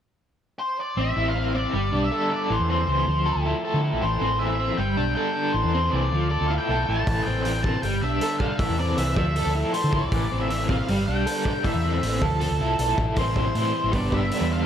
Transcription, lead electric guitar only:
0.59 0.77 C5 medium
0.80 1.00 D5 medium
1.00 1.28 E5 medium
1.29 1.55 F5 medium
1.55 1.99 D5 medium
2.04 2.32 E5 medium
2.34 2.52 D5 medium
2.52 2.69 C5 medium
2.70 3.42 C5 medium
4.02 4.42 C5 medium
4.39 4.79 E5 medium
4.77 5.14 G5 loud
5.15 5.51 G5 medium
5.52 5.89 C5 medium
5.91 6.28 D5 medium
6.29 6.48 D5 medium
6.48 6.53 F5 medium
6.58 6.84 G5 medium
6.85 7.23 A5 medium
7.23 7.42 G5 medium
7.43 7.63 G5 medium
7.63 7.82 A5 medium
7.82 8.03 G5 medium
8.01 8.38 E5 medium
8.38 8.58 F5 medium
8.58 8.79 E5 medium
8.79 8.96 D5 medium
8.97 9.15 E5 medium
9.16 9.52 E5 medium
9.73 9.93 C5 medium
9.93 10.38 D5 medium
10.41 10.69 E5 medium
10.69 11.09 F5 medium
11.06 11.66 G5 medium
11.64 12.24 E5 medium
12.22 12.94 A4 medium
13.17 13.36 C5 medium
13.37 13.96 C5 medium
13.95 14.14 D5 medium
14.14 14.52 E5 medium
14.53 14.65 F5 medium

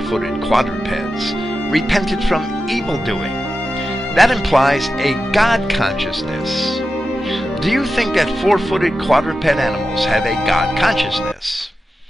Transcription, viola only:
0.06 0.29 F4 soft
0.28 0.50 D4 soft
0.49 0.72 B3 soft
0.71 0.93 G3 soft
0.92 1.12 B3 soft
1.13 1.36 D4 soft
1.34 1.57 F4 soft
1.55 1.78 D4 soft
1.76 1.98 B3 soft
1.96 2.19 G3 soft
2.18 2.41 B3 soft
2.39 2.61 D4 soft
2.60 2.81 F4 soft
2.81 3.04 D#3 soft
3.02 3.25 G3 soft
3.23 3.46 C4 soft
3.45 3.67 D#4 soft
3.66 3.90 C4 soft
3.89 4.11 G3 soft
4.10 4.34 D#3 soft
4.32 4.53 G3 soft
4.54 4.75 C4 soft
4.73 4.95 D#4 soft
4.94 5.16 C4 soft
5.15 5.37 G3 soft
5.36 5.58 D#3 soft
5.56 5.78 G3 soft
5.77 6.00 C4 soft
5.98 6.19 D#4 soft
6.20 6.42 D#3 medium
6.40 6.64 G3 soft
6.62 6.84 C4 soft
6.83 7.06 D#4 soft
7.04 7.27 C4 soft
7.26 7.46 G3 soft
7.45 7.67 D#3 soft
7.66 7.85 G3 soft
7.86 8.08 C4 medium
8.06 8.27 D#4 soft
8.26 8.47 C4 medium
8.46 8.67 G3 soft
8.65 8.88 D#3 medium
8.86 9.07 G3 soft
9.06 9.28 C4 soft
9.27 9.46 D#4 soft
9.47 9.86 D#4 medium
9.86 10.25 D#4 medium
10.26 10.69 D#4 medium
10.69 11.13 D#4 soft
11.14 11.32 D#4 medium

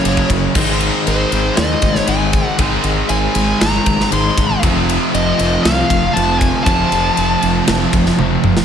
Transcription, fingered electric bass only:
0.05 0.22 F#1 medium
0.30 0.47 F#1 medium
0.55 0.89 G#1 loud
1.07 1.24 G#1 medium
1.32 1.49 G#1 medium
1.57 1.74 D#2 loud
1.82 1.99 G#1 medium
2.08 2.41 G#1 medium
2.59 2.76 G#1 medium
2.84 3.01 G#1 medium
3.09 3.26 G#1 medium
3.35 3.52 G#1 medium
3.61 3.78 G#1 loud
3.87 4.03 G#1 medium
4.12 4.29 G#1 medium
4.38 4.54 G#1 medium
4.63 4.97 F1 loud
5.14 5.31 F1 loud
5.40 5.56 F1 loud
5.65 5.81 C2 loud
5.90 6.07 F1 medium
6.17 6.50 F1 medium
6.66 6.83 F1 loud
6.92 7.09 F1 medium
7.18 7.34 F1 medium
7.43 7.59 F1 medium
7.68 7.85 F1 loud
7.94 8.10 F1 medium
8.19 8.36 F1 medium
8.44 8.61 F1 medium

